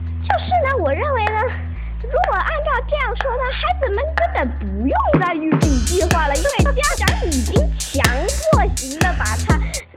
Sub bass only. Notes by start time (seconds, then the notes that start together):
Already playing: E2
1.75 A1
3.69 C#2
5.63 D2
6.01 D2
6.35 A1
6.84 D1
6.98 D2
7.22 D2
7.94 E2
8.29 B1
8.67 E2
9.15 E2
9.50 A1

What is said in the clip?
就是呢，我认为呢，如果按照这样说呢，孩子们根本不用再预定计划了， 因为家长已经强迫型的把它